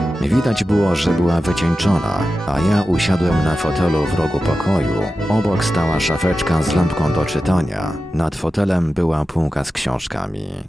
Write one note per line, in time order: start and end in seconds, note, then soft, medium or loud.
0.00 0.10 F#4 medium
0.00 0.11 B4 medium
0.13 0.21 A4 medium
0.13 0.22 C#5 medium
0.30 0.46 D#2 medium
0.30 0.47 D#2 medium
0.30 0.47 D#3 medium
0.30 0.46 A3 soft
0.30 0.46 B3 soft
0.30 0.47 F#4 soft
0.30 0.48 B4 medium
0.30 0.48 D#5 medium
0.50 0.58 D#5 medium
0.50 0.59 F#5 medium
0.68 0.83 D#2 medium
0.68 0.84 D#2 medium
0.68 0.84 D#3 medium
0.68 0.84 A3 soft
0.68 0.84 B3 soft
0.68 0.84 F#4 medium
0.68 1.03 B4 medium
0.68 1.04 E5 medium
1.05 1.21 E2 loud
1.05 1.21 E2 medium
1.05 1.21 D3 medium
1.05 1.21 E3 medium
1.05 1.21 G3 medium
1.05 1.21 B3 medium
1.05 1.21 E4 medium
1.05 1.15 B4 medium
1.10 1.17 D5 loud
1.26 1.34 A4 medium
1.26 1.35 C#5 medium
1.42 1.58 B1 medium
1.42 1.59 B2 medium
1.42 1.59 D3 soft
1.42 1.58 G3 soft
1.42 1.59 B3 soft
1.42 1.58 E4 medium
1.42 1.78 G4 medium
1.42 1.82 B4 medium
1.78 1.95 E2 medium
1.78 1.95 D3 soft
1.78 1.95 E3 medium
1.78 1.95 G3 soft
1.78 1.95 B3 soft
1.78 1.95 E4 medium
1.78 2.15 E4 medium
1.84 2.16 G4 medium
1.98 2.15 G1 medium
2.04 2.08 F#1 medium
2.09 2.13 G1 medium
2.14 2.18 G#1 medium
2.14 2.32 A1 medium
2.14 2.33 A2 medium
2.14 2.33 C#3 medium
2.14 2.33 E3 medium
2.14 2.33 A3 medium
2.14 2.35 E4 medium
2.19 2.34 A1 medium
2.19 2.33 E4 medium
2.19 2.36 A4 loud
2.37 2.45 G4 medium
2.37 2.47 B4 medium
2.54 2.70 E1 medium
2.54 2.70 E2 medium
2.54 2.70 C#3 soft
2.54 2.70 E3 soft
2.54 2.71 A3 soft
2.54 2.70 E4 medium
2.54 2.73 A4 medium
2.54 2.75 C#5 medium
2.73 2.82 F#5 medium
2.73 2.83 A5 loud
2.91 3.07 A1 medium
2.91 3.08 A1 medium
2.91 3.08 A2 medium
2.91 3.08 C#3 soft
2.91 3.08 E3 soft
2.91 3.08 A3 soft
2.91 3.08 E4 medium
2.91 3.27 E5 medium
2.91 3.28 G5 medium
3.16 3.20 D#2 soft
3.16 3.24 E2 medium
3.25 3.30 F2 medium
3.25 3.44 F#2 medium
3.25 3.44 C#3 medium
3.25 3.45 F#3 medium
3.25 3.45 B3 medium
3.25 3.45 F#4 medium
3.29 3.46 F#1 medium
3.29 4.43 F#4 medium
3.29 3.65 C#5 medium
3.29 3.69 F#5 loud
3.65 3.82 C#2 medium
3.65 3.83 C#2 medium
3.65 3.82 C#3 medium
3.65 3.82 F#3 soft
3.65 3.82 B3 soft
3.65 3.82 F#4 medium
3.65 3.85 F#4 medium
3.70 3.86 C#5 medium
3.86 4.04 G5 medium
3.86 4.06 B5 loud
4.04 4.21 F#1 medium
4.04 4.20 F#2 medium
4.04 4.20 C#3 soft
4.04 4.20 F#3 medium
4.04 4.20 B3 soft
4.04 4.20 F#4 medium
4.04 4.39 F#5 medium
4.04 4.40 A5 loud
4.41 4.57 G#1 medium
4.41 4.58 G#1 loud
4.41 4.57 G#2 medium
4.41 4.57 D3 medium
4.41 4.57 G#3 medium
4.41 4.57 B3 medium
4.41 4.57 E4 medium
4.41 5.54 E4 medium
4.41 4.77 E5 medium
4.41 4.81 G#5 loud
4.79 4.95 G#1 medium
4.79 4.96 G#1 medium
4.79 4.95 G#2 medium
4.79 4.95 D3 soft
4.79 4.95 G#3 soft
4.79 4.95 B3 soft
4.79 4.95 E4 medium
4.79 4.98 B4 medium
4.83 4.99 E5 medium
5.00 5.08 D5 medium
5.00 5.09 F#5 loud
5.16 5.32 G#1 medium
5.16 5.33 G#1 medium
5.16 5.33 G#2 medium
5.16 5.33 D3 medium
5.16 5.33 G#3 soft
5.16 5.33 B3 soft
5.16 5.34 E4 medium
5.16 5.53 B4 medium
5.21 5.54 E5 loud
5.35 5.54 G1 medium
5.42 5.45 F#1 medium
5.42 5.50 G1 medium
5.48 5.54 G#1 medium
5.54 5.70 A1 medium
5.54 5.70 A2 medium
5.54 5.70 C#3 medium
5.54 5.70 A3 medium
5.54 5.70 B3 medium
5.54 5.70 E4 medium
5.54 6.68 G4 loud
5.54 5.89 A4 medium
5.54 5.93 C#5 loud
5.92 6.07 E1 medium
5.92 6.08 E1 medium
5.92 6.08 E2 medium
5.92 6.08 C#3 medium
5.92 6.08 A3 soft
5.92 6.08 B3 soft
5.92 6.09 E4 medium
5.92 6.08 E4 medium
5.92 6.09 A4 medium
6.12 6.28 G4 medium
6.12 6.29 B4 medium
6.29 6.45 A1 medium
6.29 6.45 A2 medium
6.29 6.45 C#3 soft
6.29 6.45 A3 soft
6.29 6.45 B3 soft
6.29 6.45 E4 medium
6.29 6.56 A4 medium
6.29 6.58 C#5 medium
6.60 6.67 C#5 medium
6.60 6.67 E5 medium
6.66 6.82 D2 loud
6.66 6.82 D2 medium
6.66 6.82 D3 loud
6.66 6.82 A3 medium
6.66 6.82 C#4 medium
6.66 7.61 F#4 medium
6.66 6.83 F#4 medium
6.66 7.39 A4 medium
6.66 7.39 D5 medium
7.04 7.20 A1 medium
7.04 7.20 A2 medium
7.04 7.20 D3 soft
7.04 7.20 A3 soft
7.04 7.20 C#4 soft
7.04 7.20 F#4 medium
7.41 7.58 D2 medium
7.41 7.58 D3 medium
7.41 7.57 A3 soft
7.41 7.58 C#4 soft
7.41 7.58 F#4 medium
7.78 7.94 D2 medium
7.78 7.95 D2 medium
7.78 7.94 C#4 medium
7.78 7.94 D4 medium
7.78 7.94 F#4 medium
7.78 7.97 F#4 medium